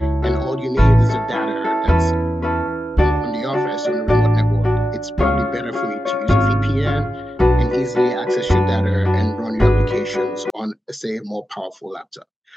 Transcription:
0.00 0.39 C#2 medium
0.00 0.23 E4 medium
0.00 0.22 F#4 medium
0.00 0.22 A4 medium
0.00 0.24 C#5 loud
0.22 0.78 E4 medium
0.22 0.77 F#4 medium
0.22 0.77 A4 medium
0.22 0.77 C#5 medium
0.77 0.99 A1 medium
0.77 1.09 C#4 medium
0.77 1.09 E4 medium
0.77 1.08 A4 medium
0.77 1.08 B4 medium
1.09 1.32 C#4 soft
1.09 1.33 E4 soft
1.09 1.32 A4 medium
1.33 1.64 C#4 medium
1.33 1.64 E4 medium
1.33 1.63 A4 medium
1.33 1.64 B4 medium
1.64 1.87 C#4 soft
1.64 1.87 E4 medium
1.64 1.87 A4 medium
1.88 2.59 E2 medium
1.88 2.42 C#4 medium
1.88 2.43 E4 medium
1.88 2.44 A4 medium
1.88 2.41 B4 medium
2.42 2.98 C#4 medium
2.42 2.98 E4 medium
2.42 2.98 A4 medium
2.42 2.97 B4 medium
2.97 3.18 D2 medium
2.97 3.53 D4 medium
2.97 3.53 F#4 medium
2.97 3.52 A4 medium
2.97 3.53 D5 medium
3.53 3.85 D4 medium
3.53 3.85 F#4 medium
3.53 3.84 A4 medium
3.53 3.84 D5 medium
3.85 4.08 D4 soft
3.85 4.08 F#4 medium
3.85 4.08 D5 soft
4.08 4.80 A1 medium
4.08 4.63 D4 medium
4.08 4.64 F#4 medium
4.08 4.63 A4 medium
4.08 4.64 D5 medium
4.64 5.19 D4 medium
4.64 5.19 F#4 medium
4.64 5.19 A4 medium
4.64 5.19 D5 medium
5.18 5.38 C#2 medium
5.18 5.72 C#4 medium
5.18 5.73 F4 medium
5.18 5.72 G#4 medium
5.18 5.74 C#5 medium
5.73 6.05 C#4 medium
5.73 6.05 F4 medium
5.73 6.05 G#4 medium
5.73 6.04 C#5 medium
6.05 6.28 C#4 soft
6.05 6.28 F4 soft
6.05 6.29 C#5 medium
6.29 7.00 G#1 loud
6.29 6.84 C#4 medium
6.29 6.84 F4 medium
6.29 6.84 G#4 medium
6.29 6.85 C#5 medium
6.85 7.39 C#4 medium
6.85 7.40 F4 medium
6.85 7.39 G#4 medium
6.85 7.40 C#5 medium
7.39 7.60 B1 medium
7.39 7.71 D4 medium
7.39 7.71 F#4 medium
7.39 7.71 A4 medium
7.39 7.70 B4 medium
7.71 7.95 D4 soft
7.71 7.95 F#4 soft
7.71 7.94 B4 medium
7.95 8.27 D4 medium
7.95 8.27 F#4 medium
7.95 8.26 A4 medium
7.95 8.26 B4 medium
8.27 8.49 D4 soft
8.27 8.49 F#4 medium
8.27 8.49 B4 medium
8.49 9.22 F#2 medium
8.49 9.05 D4 medium
8.49 9.05 F#4 medium
8.49 9.04 A4 medium
8.49 9.06 B4 medium
9.05 9.60 D4 medium
9.05 9.60 F#4 medium
9.05 9.59 A4 medium
9.05 9.61 B4 medium
9.60 9.81 G#1 medium
9.60 9.92 D4 medium
9.60 9.90 F#4 medium
9.60 9.92 G#4 medium
9.60 9.89 B4 medium
9.91 10.14 D4 soft
9.91 10.14 F#4 soft
9.91 10.15 B4 medium
10.14 10.46 D4 medium
10.14 10.46 F#4 medium
10.14 10.46 G#4 medium
10.14 10.44 B4 medium
10.45 10.50 F#4 medium
10.45 10.50 B4 medium

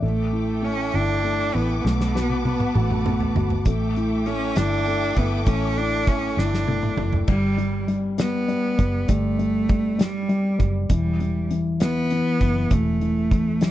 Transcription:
0.02 0.89 A1 medium
0.02 0.61 A3 medium
0.02 0.66 A3 medium
0.02 1.82 A4 medium
0.02 1.82 E5 medium
0.02 1.82 G5 medium
0.02 3.62 D6 medium
0.33 0.92 E4 soft
0.62 1.22 A3 soft
0.62 0.96 C#4 medium
0.93 1.51 G1 medium
0.93 1.56 D4 medium
0.93 1.53 E4 medium
1.24 1.83 A3 soft
1.55 1.83 A1 medium
1.55 1.78 B3 medium
1.55 1.84 E4 soft
1.80 1.86 B3 medium
1.80 3.64 A5 medium
1.85 2.71 B1 medium
1.85 2.16 A3 medium
1.85 2.44 B3 medium
1.85 3.64 B4 medium
1.85 3.64 F#5 medium
1.85 snare soft
2.01 snare soft
2.15 2.44 B3 medium
2.15 2.74 F#4 soft
2.15 snare medium
2.30 high tom soft
2.45 2.76 B3 medium
2.45 3.05 B3 soft
2.45 high tom medium
2.60 mid tom medium
2.75 3.32 A1 medium
2.75 3.43 A3 medium
2.75 3.35 F#4 medium
2.75 mid tom medium
2.90 mid tom medium
3.06 3.64 B3 soft
3.06 mid tom medium
3.20 floor tom medium
3.35 3.64 G1 medium
3.35 3.65 F#4 medium
3.35 floor tom medium
3.50 floor tom medium
3.65 4.52 A1 medium
3.65 4.28 A3 medium
3.65 4.26 A3 medium
3.65 7.25 A4 medium
3.65 7.25 E5 medium
3.65 7.25 G5 medium
3.65 7.24 D6 medium
3.65 kick medium
3.65 closed hi-hat medium
3.96 4.55 E4 soft
3.96 closed hi-hat soft
4.26 4.86 A3 soft
4.26 4.58 C#4 medium
4.26 closed hi-hat soft
4.56 5.13 G1 medium
4.56 5.19 D4 medium
4.56 5.16 E4 medium
4.56 snare medium
4.56 closed hi-hat medium
4.86 5.46 A3 soft
4.86 closed hi-hat soft
5.16 5.45 G1 medium
5.16 5.46 B3 medium
5.16 5.76 E4 soft
5.16 kick medium
5.16 closed hi-hat soft
5.46 6.33 A1 medium
5.46 6.06 A3 medium
5.46 5.79 C#4 medium
5.46 kick loud
5.46 closed hi-hat medium
5.77 6.09 D4 medium
5.77 6.36 E4 medium
5.77 closed hi-hat soft
6.07 6.66 A3 soft
6.07 6.40 C#4 medium
6.07 kick medium
6.07 closed hi-hat soft
6.37 6.94 G1 medium
6.37 7.06 D4 medium
6.37 6.96 E4 medium
6.37 snare medium
6.54 snare soft
6.67 7.26 A3 soft
6.67 high tom medium
6.83 mid tom medium
6.97 7.26 F#1 medium
6.97 7.27 E4 medium
6.97 mid tom medium
7.13 floor tom medium
7.27 8.75 G1 medium
7.27 7.56 G3 medium
7.27 7.85 G3 medium
7.27 kick loud
7.27 crash medium
7.58 7.86 G3 medium
7.58 closed hi-hat soft
7.88 8.17 G3 soft
7.88 closed hi-hat soft
8.18 8.47 G3 medium
8.18 9.12 B3 medium
8.18 snare medium
8.18 closed hi-hat medium
8.48 8.77 G3 medium
8.48 closed hi-hat soft
8.78 9.07 F#1 medium
8.78 9.07 G3 medium
8.78 kick medium
8.78 closed hi-hat soft
9.08 10.56 G1 medium
9.08 9.37 G3 medium
9.08 10.04 A3 medium
9.08 kick loud
9.08 closed hi-hat medium
9.39 9.67 G3 medium
9.39 closed hi-hat soft
9.69 9.97 G3 medium
9.69 kick medium
9.69 closed hi-hat soft
9.98 10.27 G3 medium
9.98 snare medium
9.98 closed hi-hat medium
10.03 10.69 G3 medium
10.29 10.57 G3 medium
10.29 closed hi-hat soft
10.59 10.88 F#1 medium
10.59 10.89 G3 medium
10.59 kick medium
10.59 closed hi-hat soft
10.89 12.37 E1 loud
10.89 11.19 E3 medium
10.89 11.48 G3 medium
10.89 kick loud
10.89 closed hi-hat medium
11.20 11.49 E3 soft
11.20 closed hi-hat soft
11.51 11.81 E3 soft
11.51 closed hi-hat soft
11.80 12.10 E3 medium
11.80 12.74 B3 loud
11.80 snare medium
11.80 closed hi-hat medium
12.10 12.40 E3 medium
12.10 closed hi-hat soft
12.41 12.69 F#1 medium
12.41 12.71 E3 medium
12.41 kick medium
12.41 closed hi-hat soft
12.71 13.71 E1 loud
12.71 13.00 E3 medium
12.71 13.65 A3 medium
12.71 kick loud
12.71 closed hi-hat medium
13.01 13.30 E3 medium
13.01 closed hi-hat soft
13.31 13.60 E3 soft
13.31 kick medium
13.31 closed hi-hat soft
13.61 13.71 E3 medium
13.61 13.71 G3 medium
13.61 snare medium
13.61 closed hi-hat medium

